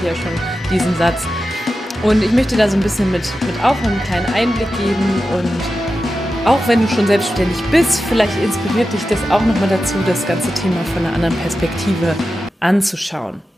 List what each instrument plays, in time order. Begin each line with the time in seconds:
Already playing: fingered electric bass E1, tonewheel organ D4 F#4 G#4 B4
0.11 lead electric guitar C#6
0.18 fingered electric bass A1, tonewheel organ D4 F#4 G#4 B4, ride
0.26 lead electric guitar B5
0.33 tonewheel organ D4 F#4 G#4 B4, ride
0.37 lead electric guitar F#5, kick
0.54 lead electric guitar B5
0.64 fingered electric bass G1, tonewheel organ D4 F#4 G#4 B4, lead electric guitar F#5, kick, ride
0.79 fingered electric bass A1, tonewheel organ D4 F#4 G#4 B4, lead electric guitar E5, snare, ride
0.97 lead electric guitar C#5
1.07 tonewheel organ D4 F#4 G#4 B4, lead electric guitar E5, muted fingered electric bass stroke, kick, ride
1.23 fingered electric bass E2, tonewheel organ D4 F#4 G#4 B4, lead electric guitar C#5, ride
1.41 lead electric guitar G#4
1.50 tonewheel organ D4 F#4 G#4 B4, ride
1.67 tonewheel organ D4 F#4 G#4 B4, snare, ride
1.80 snare
1.94 fingered electric bass E1, tonewheel organ D4 F#4 G#4 B4, ride
2.09 fingered electric bass A1, tonewheel organ C#4 E4 G4 B4, kick, crash
2.36 tonewheel organ C#4 E4 G4 B4, kick, ride
2.52 fingered electric bass D2, tonewheel organ C#4 E4 G4 B4, snare, ride
2.81 fingered electric bass A1, tonewheel organ C#4 E4 G4 B4, kick, ride
2.97 fingered electric bass C2, tonewheel organ C#4 E4 G4 B4, ride
3.25 tonewheel organ C#4 E4 G4 B4, ride
3.41 fingered electric bass A1, tonewheel organ C#4 E4 G4 B4, snare, ride
3.56 lead electric guitar C#6, snare
3.68 fingered electric bass D2, tonewheel organ C#4 E4, lead electric guitar B5, ride
3.73 tonewheel organ G4 B4
3.84 fingered electric bass G1, tonewheel organ D4 F#4 G#4 B4, lead electric guitar F#5, kick, ride
4.00 lead electric guitar B5
4.12 tonewheel organ D4 F#4 G#4 B4, lead electric guitar F#5, kick, ride
4.27 lead electric guitar E5, snare, ride
4.32 tonewheel organ D4 F#4 G#4 B4
4.45 lead electric guitar C#5
4.56 fingered electric bass E1, tonewheel organ D4 F#4 B4, lead electric guitar E5, kick, ride
4.60 tonewheel organ G#4
4.72 tonewheel organ D4 F#4 B4, lead electric guitar C#5, snare
4.76 tonewheel organ G#4
4.85 lead electric guitar G#4, snare
5.00 tonewheel organ D4 F#4 G#4 B4, snare
5.08 snare
5.15 fingered electric bass G1, tonewheel organ D4 F#4 G#4 B4, snare
5.30 snare
5.44 fingered electric bass E2, tonewheel organ D4 F#4 G#4 B4, snare
5.52 snare
5.59 fingered electric bass A1, overdriven electric guitar A2 E3, tonewheel organ C#4 E4 G4 B4, lead electric guitar E4, kick, crash
5.85 fingered electric bass A1, tonewheel organ C#4 E4 G4 B4, lead electric guitar C#4, kick, open hi-hat
6.03 fingered electric bass D2, overdriven electric guitar A2 F#3, tonewheel organ C#4 E4 G4 B4, lead electric guitar E4, snare, open hi-hat
6.32 overdriven electric guitar A2 E3, tonewheel organ C#4 E4 G4 B4, lead electric guitar E4, kick, open hi-hat
6.47 fingered electric bass F#2, overdriven electric guitar A2 E3, tonewheel organ C#4 E4 G4 B4, lead electric guitar F#4, open hi-hat
6.75 fingered electric bass F#2, tonewheel organ C#4 E4 G4 B4, lead electric guitar A4, open hi-hat
6.89 fingered electric bass G2, overdriven electric guitar A2 F#3, tonewheel organ C#4 E4 G4 B4, snare, open hi-hat
6.96 lead electric guitar F#4
7.06 snare
7.18 overdriven electric guitar A2 E3, tonewheel organ C#4 E4 G4 B4, open hi-hat
7.32 overdriven electric guitar A2, tonewheel organ C#4, lead electric guitar F#4
7.36 fingered electric bass A1, overdriven electric guitar E3, tonewheel organ E4 G4 B4, lead electric guitar G4, kick, open hi-hat
7.63 fingered electric bass A1, tonewheel organ C#4 E4 G4 B4, kick, open hi-hat
7.79 fingered electric bass D2, overdriven electric guitar A2 F#3, tonewheel organ C#4 E4 G4 B4, snare, open hi-hat
8.07 overdriven electric guitar A2 E3, tonewheel organ C#4 E4 G4 B4, lead electric guitar A4, kick, open hi-hat
8.23 fingered electric bass F#2, overdriven electric guitar A2 E3, tonewheel organ C#4 E4 G4 A4, lead electric guitar G4, open hi-hat
8.50 fingered electric bass F#2, tonewheel organ C#4 E4 G4 B4, open hi-hat
8.67 fingered electric bass G2, overdriven electric guitar A2 F#3, tonewheel organ C#4 E4 G4 B4, lead electric guitar E4, snare, open hi-hat
8.94 overdriven electric guitar A2 E3, tonewheel organ C#4 E4 G4 B4, open hi-hat
9.11 fingered electric bass D2, overdriven electric guitar D3 A3, tonewheel organ C4 E4 F#4 A4, lead electric guitar D4, kick, open hi-hat
9.39 fingered electric bass D2, tonewheel organ C4 E4 F#4 A4, kick, open hi-hat
9.55 fingered electric bass G2, overdriven electric guitar D3 B3, tonewheel organ C4 E4 F#4 A4, snare, open hi-hat
9.82 overdriven electric guitar D3 A3, tonewheel organ C4 E4 F#4 A4, kick, open hi-hat
9.97 fingered electric bass B2, overdriven electric guitar D3 A3, tonewheel organ C4 E4 F#4 A4, open hi-hat
10.25 fingered electric bass B2, tonewheel organ C4 E4 F#4 A4, open hi-hat
10.42 fingered electric bass G1, overdriven electric guitar D3 B3, tonewheel organ C4 E4 F#4 A4, snare, open hi-hat
10.58 snare
10.71 overdriven electric guitar D3 A3, tonewheel organ C4 E4 F#4 A4, open hi-hat
10.86 fingered electric bass A1, overdriven electric guitar A2 E3, tonewheel organ B3 E4, kick, open hi-hat
10.90 tonewheel organ C#4 G4
11.15 fingered electric bass A1, tonewheel organ B3 C#4 E4, kick, open hi-hat
11.19 tonewheel organ G4
11.30 fingered electric bass D2, overdriven electric guitar A2 F#3, tonewheel organ B3, snare, open hi-hat
11.35 tonewheel organ C#4 E4 G4
11.58 overdriven electric guitar A2 E3, kick, open hi-hat
11.66 tonewheel organ B3 C#4 E4 G4
11.73 fingered electric bass F#2, overdriven electric guitar A2 E3, open hi-hat
11.78 tonewheel organ B3 C#4 E4 G4
12.03 fingered electric bass F#2, tonewheel organ B3 C#4 E4 G4, open hi-hat
12.19 fingered electric bass G2, overdriven electric guitar A2 F#3, tonewheel organ B3 C#4 E4 G4, snare, open hi-hat
12.33 snare
12.45 tonewheel organ B3 C#4 E4